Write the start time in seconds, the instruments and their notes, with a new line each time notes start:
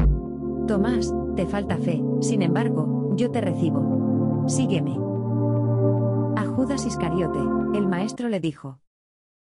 0.05 string section D2 C3 F4, crash
0.26 closed hi-hat
0.67 closed hi-hat
0.98 closed hi-hat
1.08 closed hi-hat
1.48 closed hi-hat
1.69 string section C#3 A3 B3
1.89 closed hi-hat
2.30 closed hi-hat
2.61 closed hi-hat
2.71 closed hi-hat
3.12 closed hi-hat
3.32 string section A2 D3 F3 C4
3.52 closed hi-hat
3.93 closed hi-hat
4.24 closed hi-hat
4.34 closed hi-hat
4.75 closed hi-hat
4.95 string section A#2 G3 D4
5.16 closed hi-hat
5.56 closed hi-hat
5.87 closed hi-hat
5.97 closed hi-hat
6.38 closed hi-hat
6.58 string section D2 C3 F4
6.79 closed hi-hat
7.20 closed hi-hat
7.51 closed hi-hat
7.61 closed hi-hat
8.01 closed hi-hat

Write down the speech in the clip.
Tomás, te falta fe, sin embargo, yo te recibo. Sígueme. A Judas Iscariote, el maestro le dijo.